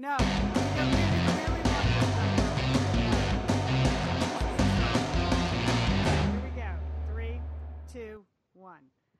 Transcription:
0.19 picked electric bass G1, distorted electric guitar G2, kick, snare, crash
0.37 muted picked electric bass stroke, muted distorted electric guitar stroke, kick
0.56 picked electric bass G1, distorted electric guitar G2, snare, clap, crash
0.73 picked electric bass C2, distorted electric guitar C3
0.93 picked electric bass G1, distorted electric guitar G2, kick, snare, crash
1.10 picked electric bass F1, distorted electric guitar F2, clap
1.28 snare, clap, crash
1.47 kick
1.65 picked electric bass G1, distorted electric guitar G2, kick, snare, crash
1.84 picked electric bass A#1, distorted electric guitar A#2, kick
2.01 picked electric bass G1, distorted electric guitar G2, snare, clap, crash
2.19 picked electric bass G1, distorted electric guitar G2
2.38 picked electric bass G1, distorted electric guitar G2, kick, snare, crash
2.57 picked electric bass C2, distorted electric guitar C3, clap
2.75 picked electric bass G1, distorted electric guitar G2, snare, clap, crash
2.93 picked electric bass A#1, distorted electric guitar A#2, kick
3.12 picked electric bass G1, distorted electric guitar G2, kick, snare, crash
3.31 muted picked electric bass stroke, muted distorted electric guitar stroke, kick
3.49 picked electric bass G1, distorted electric guitar G2, snare, clap, crash
3.67 picked electric bass C2, distorted electric guitar C3
3.85 picked electric bass G1, distorted electric guitar G2, kick, snare, crash
4.04 picked electric bass F1, distorted electric guitar F2, clap
4.21 snare, clap, crash
4.41 kick
4.59 picked electric bass G1, distorted electric guitar G2, kick, snare, crash
4.77 picked electric bass A#1, distorted electric guitar A#2, kick
4.95 picked electric bass G1, distorted electric guitar G2, snare, clap, crash
5.14 picked electric bass F2, distorted electric guitar F3, kick
5.32 kick, snare, crash
5.49 picked electric bass A#1, distorted electric guitar A#2, clap
5.67 snare, clap, crash
5.87 picked electric bass G1, distorted electric guitar G2, kick
6.05 picked electric bass G1, distorted electric guitar G2 D3 G3, snare, clap, floor tom, splash

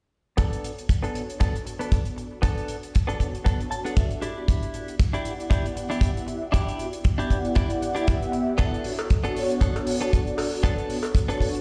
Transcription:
0.37 clean electric guitar B3 D4 A4, kick, closed hi-hat
0.53 closed hi-hat
0.63 analog synth pad B3 D4 F#4 A4 C#5, closed hi-hat
0.78 closed hi-hat
0.89 kick, closed hi-hat
1.02 clean electric guitar B3 D4 A4, analog synth pad B3 D4 F#4 A4 C#5, closed hi-hat
1.15 closed hi-hat
1.30 closed hi-hat
1.40 clean electric guitar B3 D4 A4, analog synth pad B3 D4 F#4 A4 C#5, kick, closed hi-hat
1.55 closed hi-hat
1.65 muted clean electric guitar stroke, closed hi-hat
1.79 clean electric guitar B3 D4 A4, analog synth pad B3 D4 F#4 A4 D5, closed hi-hat
1.92 kick, closed hi-hat
2.05 closed hi-hat
2.16 muted clean electric guitar stroke, closed hi-hat
2.31 analog synth pad B3 D4 F#4 A4 C#5
2.42 clean electric guitar B3 D4 A4, kick, closed hi-hat
2.58 closed hi-hat
2.68 analog synth pad B3 D4 F#4 A4 C#5, closed hi-hat
2.83 closed hi-hat
2.95 kick, closed hi-hat
3.07 clean electric guitar B3 D4 A4, analog synth pad B3 D4 F#4 A4 C#5, closed hi-hat
3.20 kick, closed hi-hat
3.35 closed hi-hat
3.44 clean electric guitar B3 D4 A4, analog synth pad B3 D4 F#4 A4 C#5, kick, closed hi-hat
3.60 closed hi-hat
3.70 clean electric guitar A5, muted clean electric guitar stroke, closed hi-hat
3.85 clean electric guitar B3 D4 A4 F#5, analog synth pad B3 D4 F#4 A4 D5, closed hi-hat
3.96 clean electric guitar E5, kick, closed hi-hat
4.11 closed hi-hat
4.21 clean electric guitar D4 E4 G4 D5, closed hi-hat
4.36 analog synth pad B3 E4 F#4 G4 D5
4.48 kick, closed hi-hat
4.63 closed hi-hat
4.73 analog synth pad B3 E4 F#4 G4 D5, closed hi-hat
4.88 closed hi-hat
5.00 kick, closed hi-hat
5.13 analog synth pad B3 E4 G4 D5 F#5, clean electric guitar D4 E4 G4, closed hi-hat
5.25 closed hi-hat
5.40 closed hi-hat
5.50 analog synth pad B3 E4 G4 D5 F#5, clean electric guitar D4 E4 G4, kick, closed hi-hat
5.66 closed hi-hat
5.76 muted clean electric guitar stroke, closed hi-hat
5.90 analog synth pad B3 E4 G4 E5 F#5, clean electric guitar D4 E4 G4, closed hi-hat
6.01 kick, closed hi-hat
6.17 closed hi-hat
6.27 muted clean electric guitar stroke, closed hi-hat
6.41 analog synth pad B3 E4 F#4 G4 D5
6.52 clean electric guitar D4 E4 G4, kick, closed hi-hat
6.68 closed hi-hat
6.78 analog synth pad B3 E4 F#4 G4 D5, closed hi-hat
6.93 closed hi-hat
7.04 kick, closed hi-hat
7.18 analog synth pad B3 E4 G4 D5 F#5, clean electric guitar D4 E4 G4, closed hi-hat
7.30 kick, closed hi-hat
7.45 closed hi-hat
7.55 analog synth pad B3 E4 G4 D5 F#5, clean electric guitar D4 E4 G4, kick, closed hi-hat
7.70 closed hi-hat
7.81 muted clean electric guitar stroke, closed hi-hat
7.95 analog synth pad B3 E4 G4 E5 F#5, clean electric guitar D4 E4 G4, closed hi-hat
8.07 kick, closed hi-hat
8.22 closed hi-hat
8.32 muted clean electric guitar stroke, closed hi-hat
8.47 analog synth pad B3 E4 F#4 G4 D5
8.58 clean electric guitar B3 D4 A4, kick, closed hi-hat
8.74 closed hi-hat
8.84 analog synth pad B3 D4 F#4 A4 C#5, open hi-hat
8.98 closed hi-hat, cowbell
9.10 kick, closed hi-hat
9.24 clean electric guitar B3 D4 A4, analog synth pad B3 D4 F#4 A4 C#5, closed hi-hat
9.36 open hi-hat
9.50 closed hi-hat
9.61 clean electric guitar B3 D4 A4, analog synth pad B3 D4 F#4 A4 C#5, kick, closed hi-hat
9.76 closed hi-hat, cowbell
9.86 muted clean electric guitar stroke, open hi-hat
10.01 clean electric guitar B3 D4 A4, analog synth pad B3 D4 F#4 A4 D5, closed hi-hat
10.13 kick, closed hi-hat
10.27 closed hi-hat
10.37 muted clean electric guitar stroke, open hi-hat, cowbell
10.52 analog synth pad B3 D4 F#4 A4 C#5
10.63 clean electric guitar B3 D4 A4, kick, closed hi-hat
10.78 closed hi-hat
10.89 analog synth pad B3 D4 F#4 A4 C#5, open hi-hat
11.03 closed hi-hat, cowbell
11.15 kick, closed hi-hat
11.28 clean electric guitar B3 D4 A4, analog synth pad B3 D4 F#4 A4 C#5, closed hi-hat
11.40 kick, open hi-hat
11.55 closed hi-hat

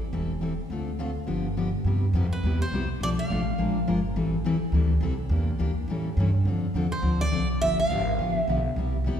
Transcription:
0.13 upright bass E1, steel-string acoustic guitar E3 G3 C4 E4 A4
0.41 steel-string acoustic guitar E3 G3 C4 E4 A4
0.70 upright bass D2, steel-string acoustic guitar D3 A3 C4 F4 A4
0.99 steel-string acoustic guitar D3 A3 C4 F4 A4
1.27 upright bass G1, steel-string acoustic guitar D3 F3 B3 D4 G4
1.57 steel-string acoustic guitar D3 F3 B3 D4 G4
1.84 upright bass G2, steel-string acoustic guitar C3 G3 B3 E4 G4
2.13 upright bass F2, steel-string acoustic guitar C3 G3 B3 E4 G4
2.33 steel-string acoustic guitar B4
2.43 upright bass E2, steel-string acoustic guitar C3 G3 B3 E4 G4
2.62 steel-string acoustic guitar C5
2.72 upright bass C2, steel-string acoustic guitar C3 G3 B3 E4 G4
3.01 upright bass B1, steel-string acoustic guitar B2 F3 A3 D4 A4 D5
3.19 steel-string acoustic guitar F5
3.30 upright bass A1, steel-string acoustic guitar B2 F3 A3 D4 A4
3.58 upright bass A#1, steel-string acoustic guitar F3 G#3 D4 F4 A#4
3.87 upright bass G1, steel-string acoustic guitar F3 G#3 D4 F4 A#4
4.16 upright bass A1, steel-string acoustic guitar E3 G3 C4 E4 A4
4.44 upright bass E2, steel-string acoustic guitar E3 G3 C4 E4 A4
4.61 muted upright bass stroke
4.72 upright bass D2, steel-string acoustic guitar E3 G3 C4 E4 A4
5.01 upright bass C2, steel-string acoustic guitar E3 G3 C4 E4 A4
5.29 upright bass E2, steel-string acoustic guitar E3 A#3 D4 G4
5.59 upright bass D2, steel-string acoustic guitar E3 A#3 D4 G4
5.76 muted upright bass stroke
5.88 upright bass A2, steel-string acoustic guitar E3 G3 C#4 E4 A4
6.17 upright bass G2, steel-string acoustic guitar E3 G3 C#4 E4 A4
6.45 upright bass F2, steel-string acoustic guitar D3 F3 C4 D4 A4
6.74 upright bass E2, steel-string acoustic guitar D3 F3 C4 D4 A4
6.92 steel-string acoustic guitar C5
7.02 upright bass D2, steel-string acoustic guitar D3 F3 C4 D4 A4
7.21 steel-string acoustic guitar D5
7.32 upright bass C2, steel-string acoustic guitar D3 F3 C4 D4 A4
7.61 upright bass G1, steel-string acoustic guitar D3 F3 B3 D4 G4 E5
7.80 steel-string acoustic guitar F5
7.89 upright bass G#1, steel-string acoustic guitar D3 F3 B3 D4 G4
8.19 upright bass A1, steel-string acoustic guitar D3 F3 B3 D4 G4
8.36 steel-string acoustic guitar E5
8.48 upright bass B1, steel-string acoustic guitar D3 F3 B3 D4 G4
8.76 upright bass C2, steel-string acoustic guitar C3 G3 B3 E4 G4
9.04 upright bass D2, steel-string acoustic guitar C3 G3 B3 E4 G4

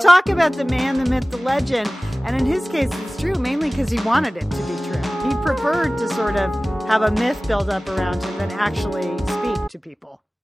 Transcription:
0.26 analog synth bass C#2, grand piano F3 C4 C#4 G#4, kick, closed hi-hat
0.43 closed hi-hat
0.53 closed hi-hat
0.69 analog synth bass C2, kick, closed hi-hat
0.79 snare, clap, closed hi-hat
0.95 analog synth bass G#1, closed hi-hat
1.06 analog synth bass G#1, kick, closed hi-hat
1.22 kick, closed hi-hat
1.33 snare, closed hi-hat
1.49 analog synth bass C2, snare, closed hi-hat
1.59 analog synth bass C2, kick, closed hi-hat
1.76 closed hi-hat
1.86 snare, clap, closed hi-hat
2.02 analog synth bass G#1, closed hi-hat
2.12 analog synth bass C2, closed hi-hat
2.28 analog synth bass C#2, closed hi-hat
2.38 analog synth bass F#1, grand piano F#3 G#3 C#4 G#4, kick, closed hi-hat
2.45 grand piano A3
2.55 closed hi-hat
2.66 closed hi-hat
2.82 analog synth bass F#1, kick, closed hi-hat
2.92 snare, clap, closed hi-hat
3.08 analog synth bass G#1, closed hi-hat
3.18 analog synth bass G#1, closed hi-hat
3.35 kick, closed hi-hat
3.45 snare, closed hi-hat
3.61 analog synth bass F#1, snare, closed hi-hat
3.71 analog synth bass F#1, closed hi-hat
3.88 kick, closed hi-hat
3.98 snare, clap, closed hi-hat
4.14 analog synth bass F#2, closed hi-hat
4.25 closed hi-hat
4.41 analog synth bass G#1, closed hi-hat
4.51 analog synth bass C#2, grand piano F3 C4 C#4 G#4, kick, closed hi-hat, crash
4.67 closed hi-hat
4.78 closed hi-hat
4.93 analog synth bass C2, kick, closed hi-hat
5.04 muted trumpet G#4, snare, clap, closed hi-hat
5.20 analog synth bass G#1, closed hi-hat
5.30 analog synth bass G#1, kick, closed hi-hat
5.47 muted trumpet C5, kick, closed hi-hat
5.57 muted trumpet A#4, snare, closed hi-hat
5.73 analog synth bass C2, snare, closed hi-hat
5.84 analog synth bass C2, grand piano F3 C4 C#4 G#4, kick, closed hi-hat
6.01 closed hi-hat
6.11 muted trumpet G#4, snare, clap, closed hi-hat
6.27 analog synth bass G#1, closed hi-hat
6.37 analog synth bass C2, closed hi-hat
6.53 analog synth bass C#2, closed hi-hat
6.63 analog synth bass F#1, grand piano F#3 A3 C#4 G#4, muted trumpet F#4, kick, closed hi-hat
6.80 closed hi-hat
6.91 closed hi-hat
7.07 analog synth bass F#1, kick, closed hi-hat
7.17 snare, clap, closed hi-hat
7.33 analog synth bass G#1, closed hi-hat
7.44 analog synth bass G#1, closed hi-hat
7.60 kick, closed hi-hat
7.71 snare, closed hi-hat
7.87 analog synth bass F#1, snare, closed hi-hat
7.97 analog synth bass F#1, grand piano F#3 A3 C#4 F4, closed hi-hat
8.13 kick, closed hi-hat
8.23 snare, clap, closed hi-hat
8.39 analog synth bass F#2, closed hi-hat
8.50 closed hi-hat
8.66 analog synth bass D#2, closed hi-hat
8.76 analog synth bass G#1, grand piano F#3 C#4 D#4 G#4, kick, closed hi-hat
8.92 closed hi-hat
9.02 closed hi-hat
9.18 analog synth bass G#1, kick, closed hi-hat
9.28 muted trumpet G#4, snare, clap, closed hi-hat
9.45 analog synth bass F#1, closed hi-hat
9.55 analog synth bass F#1, kick, closed hi-hat

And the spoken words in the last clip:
talk about the man, the myth, the legend. And in his case, it's true mainly because he wanted it to be true. He preferred to sort of have a myth build up around him than actually speak to people.